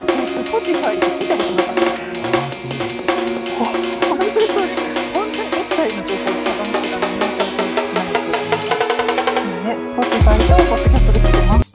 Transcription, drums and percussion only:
0.08 snare loud
0.08 ride medium
0.18 snare soft
0.27 ride medium
0.37 kick medium
0.46 ride medium
0.65 ride medium
0.74 snare soft
0.84 ride medium
0.93 ride soft
1.02 snare loud
1.02 ride medium
1.21 kick loud
1.21 ride medium
1.30 snare soft
1.40 snare medium
1.40 open hi-hat medium
1.49 kick medium
1.58 snare loud
1.58 ride medium
1.77 snare medium
1.77 ride medium
1.82 snare medium
1.82 ride medium
1.86 snare loud
1.86 ride medium
1.96 ride medium
2.15 ride medium
2.24 snare soft
2.33 snare loud
2.33 ride medium
2.52 kick medium
2.52 ride medium
2.71 kick loud
2.71 ride medium
2.80 snare soft
2.90 ride medium
2.99 kick medium
3.08 snare loud
3.08 ride medium
3.18 snare soft
3.27 ride medium
3.37 kick medium
3.46 ride medium
3.65 ride medium
3.74 snare soft
3.83 ride medium
3.93 ride soft
4.02 snare loud
4.02 ride medium
4.21 snare soft
4.21 ride medium
4.40 open hi-hat medium
4.49 snare soft
4.58 ride medium
4.77 snare medium
4.77 ride medium
4.96 snare medium
4.96 ride medium
5.15 ride medium
5.34 ride medium
5.52 snare medium
5.52 ride medium
5.71 snare medium
5.71 ride medium
5.90 ride medium
6.08 ride medium
6.27 snare medium
6.27 ride medium
6.46 snare medium
6.46 ride medium
6.65 ride medium
6.74 snare medium
6.84 ride medium
6.93 ride soft
7.02 snare medium
7.02 ride medium
7.21 snare medium
7.21 ride medium
7.40 snare medium
7.40 open hi-hat medium
7.59 snare medium
7.59 ride medium
7.77 snare medium
7.77 ride medium
7.96 snare medium
7.96 ride medium
8.15 snare medium
8.15 ride medium
8.33 snare medium
8.33 ride medium
8.52 snare medium
8.52 ride medium
8.57 ride medium
8.62 ride medium
8.67 ride medium
8.71 snare medium
8.71 ride medium
8.81 snare medium
8.90 snare medium
8.90 ride medium
8.99 snare medium
9.08 snare medium
9.08 ride medium
9.18 snare medium
9.27 snare loud
9.27 ride medium
9.37 snare medium
10.02 snare medium
10.12 snare medium
10.21 kick loud
10.21 crash medium
10.21 ride medium
10.30 snare soft
10.40 snare medium
10.40 open hi-hat medium
10.49 kick loud
10.59 snare loud
10.59 ride medium
10.77 ride medium
10.87 kick loud
10.96 ride medium
11.15 ride medium
11.24 snare soft
11.34 snare loud
11.34 ride medium
11.52 kick loud
11.52 ride medium

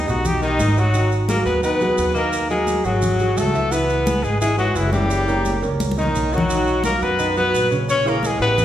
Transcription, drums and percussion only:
0.08 high conga soft
0.08 maracas soft
0.25 high conga soft
0.25 low conga medium
0.25 maracas medium
0.42 high conga soft
0.42 maracas soft
0.59 high conga medium
0.59 maracas medium
0.77 maracas soft
0.94 high conga soft
0.94 maracas medium
1.12 high conga soft
1.12 maracas soft
1.29 high conga medium
1.29 maracas medium
1.46 high conga soft
1.46 maracas soft
1.63 high conga soft
1.63 maracas medium
1.80 high conga soft
1.80 maracas soft
1.98 high conga soft
1.98 maracas medium
2.15 maracas soft
2.32 high conga soft
2.32 maracas medium
2.50 high conga soft
2.50 maracas soft
2.67 high conga medium
2.67 maracas medium
2.85 high conga soft
2.85 maracas soft
3.02 high conga soft
3.02 low conga medium
3.02 maracas medium
3.19 high conga soft
3.19 maracas soft
3.37 high conga medium
3.37 maracas medium
3.55 maracas soft
3.72 high conga soft
3.72 maracas medium
3.89 high conga soft
3.89 maracas soft
4.06 high conga medium
4.06 maracas medium
4.24 high conga soft
4.24 maracas soft
4.41 high conga soft
4.41 maracas medium
4.58 high conga soft
4.58 maracas soft
4.76 high conga soft
4.76 maracas medium
4.93 high conga medium
4.93 maracas soft
5.10 high conga soft
5.10 maracas medium
5.28 high conga soft
5.28 maracas soft
5.45 high conga medium
5.45 maracas medium
5.63 high conga soft
5.63 maracas soft
5.80 high conga medium
5.80 maracas medium
5.91 high conga medium
5.98 maracas soft
6.03 low conga medium
6.15 maracas medium
6.33 maracas soft
6.38 low conga loud
6.49 high conga soft
6.49 maracas medium
6.66 high conga soft
6.66 maracas soft
6.84 high conga medium
6.84 maracas medium
7.02 high conga soft
7.02 maracas soft
7.19 high conga soft
7.19 maracas medium
7.36 high conga soft
7.36 maracas soft
7.54 high conga soft
7.54 maracas medium
7.72 maracas soft
7.88 high conga soft
7.88 maracas medium
8.05 high conga soft
8.05 maracas soft
8.23 high conga medium
8.23 maracas medium
8.41 high conga soft
8.41 maracas soft
8.58 high conga soft
8.58 low conga medium
8.58 maracas medium

